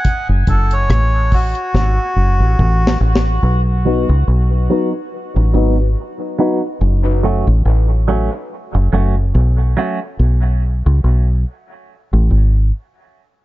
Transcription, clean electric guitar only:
3.85 4.07 F#3 medium
3.85 4.07 B3 medium
3.85 4.08 D#4 medium
3.85 4.08 F#4 medium
4.70 4.91 F#3 medium
4.70 4.92 B3 medium
4.70 4.92 D#4 medium
4.70 4.92 F#4 medium
4.94 muted clean electric guitar stroke soft
5.37 muted clean electric guitar stroke soft
5.54 5.75 F#3 medium
5.54 5.76 B3 medium
5.54 5.76 D#4 medium
5.54 5.77 F#4 medium
6.39 6.60 F#3 medium
6.39 6.60 B3 medium
6.39 6.61 D#4 medium
6.39 6.61 F#4 medium
7.23 7.45 F#3 medium
7.23 7.45 A3 medium
7.23 7.46 C#4 medium
7.23 7.46 F#4 medium
8.08 8.29 F#3 medium
8.08 8.30 A3 medium
8.08 8.30 C#4 medium
8.08 8.30 F#4 medium
8.33 muted clean electric guitar stroke soft
8.75 muted clean electric guitar stroke soft
8.93 9.14 F#3 medium
8.93 9.14 A3 medium
8.93 9.15 C#4 medium
8.93 9.15 F#4 medium
9.77 9.98 F#3 medium
9.77 9.99 A3 medium
9.77 9.99 C#4 medium
9.77 9.99 F#4 medium

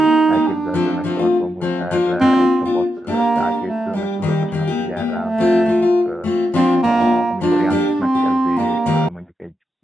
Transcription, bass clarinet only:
0.00 0.49 D#4 loud
0.47 1.63 D4 loud
2.20 2.75 C4 loud
3.07 3.61 A#3 loud
3.67 3.97 A3 medium
3.95 4.82 G3 medium
5.11 6.23 A3 loud
6.55 6.82 C4 loud
6.83 7.37 A#3 loud
7.43 8.03 D4 loud
8.01 8.59 C4 loud
8.57 9.09 A#3 loud

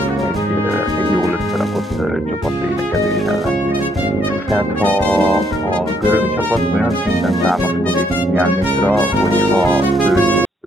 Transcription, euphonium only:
2.40 2.94 F4 loud
2.92 3.44 G#4 loud
3.44 3.92 F4 loud
3.95 4.49 C#4 loud
4.47 4.99 C4 medium
4.99 6.50 D#4 loud
6.54 7.02 C#4 loud
7.06 7.59 A#3 loud
7.58 8.09 G#3 medium
8.10 8.81 C#4 loud
9.12 10.45 F4 loud

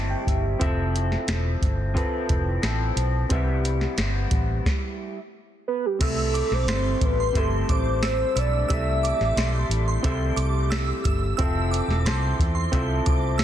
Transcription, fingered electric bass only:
0.00 0.14 G1 medium
0.27 0.54 G1 medium
0.61 1.15 F1 loud
1.28 1.55 E1 medium
1.61 2.02 G1 medium
2.30 2.56 F1 medium
2.63 2.90 A1 medium
2.96 3.23 B1 medium
3.31 3.85 C2 medium
3.97 4.25 G1 medium
4.31 4.58 A1 medium
6.01 6.41 C2 medium
6.51 6.64 B1 medium
6.66 6.94 G1 medium
7.01 7.28 A1 medium
7.35 7.62 G1 medium
7.69 8.23 A1 medium
8.36 8.63 B1 medium
8.70 9.10 C2 medium
9.20 9.34 A1 medium
9.36 9.63 B1 medium
9.69 9.96 A1 medium
10.04 10.31 C2 medium
10.36 10.91 C2 medium
11.05 11.32 G1 medium
11.39 11.79 F1 medium
11.88 12.07 E1 medium
12.05 12.32 C2 medium
12.39 12.66 E2 medium
12.73 13.00 C2 medium
13.06 13.43 C2 medium

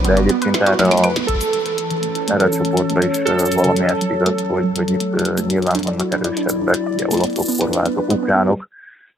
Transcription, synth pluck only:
0.05 0.13 B3 medium
0.17 0.25 F#4 medium
0.29 0.34 B3 loud
0.42 0.54 B4 loud
0.54 0.66 E4 medium
0.67 0.75 F#4 loud
0.79 0.84 A3 loud
0.91 0.96 F#3 medium
1.04 1.12 B4 loud
1.16 1.25 B3 medium
1.28 1.40 A3 medium
1.41 1.46 A3 medium
1.53 1.58 C#4 medium
1.66 1.71 A4 medium
1.78 1.87 A3 medium
1.90 2.02 E3 medium
2.03 2.11 A3 medium
2.15 2.24 E4 medium
2.28 2.33 A3 medium
2.40 2.52 A4 medium
2.52 2.61 C#4 medium
2.65 2.73 A3 medium
2.77 2.82 A4 loud
2.90 2.98 A3 medium
3.02 3.13 A3 medium
3.14 3.20 A3 medium
3.27 3.32 A3 medium
3.39 3.44 F#4 medium
3.52 3.60 F#3 medium
3.64 3.76 C#3 medium
3.76 3.85 F#3 medium
3.89 3.97 C#4 medium
4.01 4.06 F#3 loud
4.14 4.25 F#4 medium
4.26 4.35 A3 medium
4.38 4.47 F#3 medium
4.51 4.56 F#4 medium
4.63 4.72 F#3 medium
4.76 4.87 F#3 medium
4.88 4.93 F#3 medium
5.00 5.06 A3 medium
5.13 5.18 F#4 loud
5.25 5.34 D4 medium
5.38 5.49 A3 medium
5.50 5.58 D4 medium
5.62 5.71 A4 medium
5.75 5.80 D4 medium
5.87 5.99 D5 medium
6.00 6.08 F#4 loud
6.12 6.20 D4 medium
6.24 6.29 D5 medium
6.37 6.45 D4 medium
6.49 6.60 D4 medium
6.62 6.67 D4 medium
6.74 6.79 F#4 medium
6.86 6.91 D5 medium
6.99 7.07 D4 medium
7.11 7.23 A3 medium
7.24 7.32 B3 medium
7.36 7.44 F#4 medium
7.48 7.53 B3 loud
7.61 7.73 B4 loud
7.73 7.82 D4 medium
7.86 7.94 B3 medium
7.98 8.03 B4 medium
8.10 8.19 B3 loud
8.23 8.34 B3 medium
8.35 8.40 B3 medium
8.48 8.53 F#4 medium

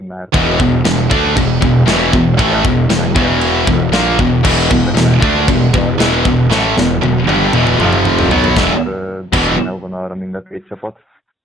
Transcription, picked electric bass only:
0.34 0.58 E1 medium
0.59 0.83 E1 medium
0.85 1.09 E1 medium
1.11 1.35 D2 medium
1.36 1.60 E1 medium
1.63 1.86 E1 medium
1.87 2.11 E1 loud
2.13 2.37 E1 medium
2.39 2.63 A1 loud
2.64 2.88 E1 medium
2.90 3.14 E1 medium
3.15 3.64 E1 loud
3.67 3.91 E1 medium
3.92 4.17 A#1 medium
4.18 4.42 E1 medium
4.44 4.68 E1 medium
4.71 4.94 E1 medium
4.95 5.20 E1 medium
5.22 5.46 D2 loud
5.48 5.72 E1 medium
5.73 5.97 E1 medium
5.99 6.23 E1 medium
6.25 6.49 E1 medium
6.50 6.74 A1 medium
6.77 7.00 E1 medium
7.03 7.26 E1 medium
7.27 7.51 G1 loud
7.53 7.77 E1 medium
7.77 8.26 F1 medium
8.29 8.53 B1 medium
8.56 8.70 E1 loud
9.33 9.56 E1 loud

